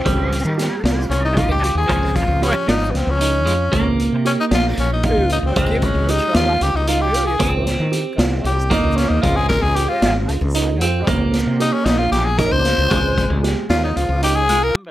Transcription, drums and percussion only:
0.06 kick loud
0.06 closed hi-hat medium
0.32 closed hi-hat medium
0.59 snare soft
0.59 closed hi-hat medium
0.85 snare medium
0.85 closed hi-hat medium
1.11 closed hi-hat medium
1.37 kick medium
1.37 closed hi-hat medium
1.64 closed hi-hat medium
1.89 kick loud
1.89 closed hi-hat medium
2.16 kick medium
2.16 closed hi-hat medium
2.43 closed hi-hat medium
2.69 snare medium
2.69 closed hi-hat medium
2.95 snare soft
2.95 closed hi-hat medium
3.21 closed hi-hat medium
3.47 closed hi-hat medium
3.73 kick loud
3.73 closed hi-hat medium
4.00 closed hi-hat soft
4.25 closed hi-hat soft
4.51 snare loud
4.51 closed hi-hat medium
4.77 closed hi-hat soft
5.03 kick loud
5.03 closed hi-hat medium
5.29 closed hi-hat medium
5.56 kick loud
5.56 closed hi-hat medium
5.82 kick medium
5.82 closed hi-hat medium
6.08 closed hi-hat medium
6.34 snare medium
6.34 closed hi-hat medium
6.61 closed hi-hat medium
6.87 closed hi-hat medium
7.14 closed hi-hat medium
7.40 kick loud
7.40 closed hi-hat medium
7.67 snare soft
7.67 closed hi-hat medium
7.93 closed hi-hat medium
8.19 snare medium
8.19 closed hi-hat medium
8.45 closed hi-hat medium
8.71 kick medium
8.71 snare soft
8.71 closed hi-hat medium
8.98 snare soft
8.98 closed hi-hat medium
9.23 kick loud
9.23 closed hi-hat medium
9.50 kick medium
9.50 snare soft
9.50 closed hi-hat medium
9.76 closed hi-hat medium
10.02 snare medium
10.02 closed hi-hat medium
10.29 closed hi-hat medium
10.54 closed hi-hat medium
10.81 closed hi-hat medium
11.07 kick loud
11.07 closed hi-hat medium
11.33 snare soft
11.33 closed hi-hat medium
11.60 closed hi-hat medium
11.86 snare medium
11.86 closed hi-hat medium
12.12 snare soft
12.12 closed hi-hat medium
12.38 kick medium
12.38 closed hi-hat medium
12.65 snare soft
12.65 closed hi-hat medium
12.91 kick loud
12.91 closed hi-hat medium
13.18 kick medium
13.18 closed hi-hat medium
13.44 snare soft
13.44 closed hi-hat medium
13.70 snare loud
13.70 closed hi-hat medium
13.97 closed hi-hat soft
14.23 closed hi-hat medium
14.49 closed hi-hat medium

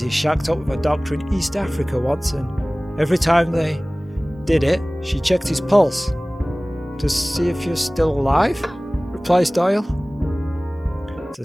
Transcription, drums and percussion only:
0.05 closed hi-hat soft
0.35 kick medium
0.35 closed hi-hat medium
0.68 kick medium
0.68 closed hi-hat medium
1.00 closed hi-hat soft
1.31 kick medium
1.31 closed hi-hat medium
1.63 cross-stick medium
1.63 closed hi-hat medium
1.95 closed hi-hat soft
2.26 kick medium
2.26 closed hi-hat soft
2.58 kick medium
2.58 closed hi-hat medium
2.89 closed hi-hat soft
3.21 kick medium
3.21 closed hi-hat medium
3.53 cross-stick loud
3.53 closed hi-hat medium
3.86 closed hi-hat soft
4.17 kick medium
4.17 closed hi-hat soft
4.49 kick medium
4.49 closed hi-hat medium
4.81 closed hi-hat soft
5.12 kick medium
5.12 closed hi-hat soft
5.44 cross-stick medium
5.44 closed hi-hat medium
5.77 closed hi-hat soft
6.08 kick medium
6.08 closed hi-hat medium
6.40 kick medium
6.40 closed hi-hat medium
6.72 closed hi-hat soft
7.03 kick medium
7.03 closed hi-hat medium
7.35 cross-stick loud
7.35 closed hi-hat medium
7.69 closed hi-hat soft
7.98 kick medium
7.98 closed hi-hat medium
8.31 kick medium
8.31 closed hi-hat medium
8.63 closed hi-hat soft
8.94 kick medium
8.94 closed hi-hat medium
9.26 cross-stick medium
9.26 closed hi-hat medium
9.59 closed hi-hat soft
9.89 kick medium
9.89 closed hi-hat soft
10.22 kick medium
10.22 closed hi-hat medium
10.54 closed hi-hat soft
10.85 kick medium
10.85 closed hi-hat medium
11.17 cross-stick medium
11.17 closed hi-hat medium

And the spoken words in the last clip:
he shacked up with a doctor in East Africa once, and every time they did it, she checked his pulse. To see if you're still alive? replies Doyle. To